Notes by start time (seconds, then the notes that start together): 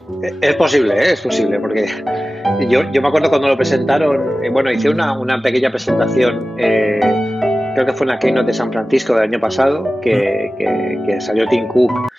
Already playing: E4
0.08 F#2
0.49 E4 C#5
0.89 F#4 D5
1.29 F#3 A3 C#4 A4 E5
2.07 A4 F#5
2.45 G2 B4 G5
3.21 G4 E5
3.59 E3 G3 B3 E4 B4
4.11 C#5
4.19 B4
4.27 A4
4.36 B4
4.75 A2
5.87 C#3 E3 A3 E4 C#5
6.63 G4 E5
7.02 A2 A4 F#5
7.42 G4 E5
8.22 E3 A3 C#4 E4 C#5
9.46 F#2
9.85 F#4 D5
10.26 G4 E5
10.66 F#3 A3 C#4 A4 F#5
11.46 C#5 A5
11.89 B2 B5
11.96 C#6
12.04 B5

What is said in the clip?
Eh, es posible, ¿eh? es posible, porque yo, yo me acuerdo cuando lo presentaron, bueno, hice una, una pequeña presentación creo que fue en la Keynote de San Francisco del año pasado, que, que, salió Tim Cook